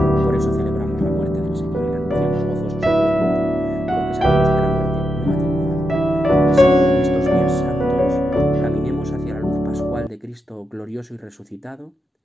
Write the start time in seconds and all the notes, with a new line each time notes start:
Already playing: D1 D2 G3 B3 E4 G4
1.01 E3 G3 D4
1.75 B3 B4
2.10 D1 D2 D4 F#4 B4 D5
2.83 E4 B4 E5
3.21 F#3 B3 D4
3.88 F#4 F#5
4.21 D1 D2 G4 B4 E5 G5
5.26 E3 G3 D4
5.90 E5
5.94 E4
6.25 D5
6.29 D1 D2 D4 F#4 B4
6.57 C#5
6.62 C#4 F#4
7.26 D5
7.31 D3 F#3 B3 D4 F#4
7.80 B3 B4
7.98 C#5
8.03 C#4
8.32 D1 D2 D4 F#4 A4 D5
9.42 F#3 A3 D4
9.79 D5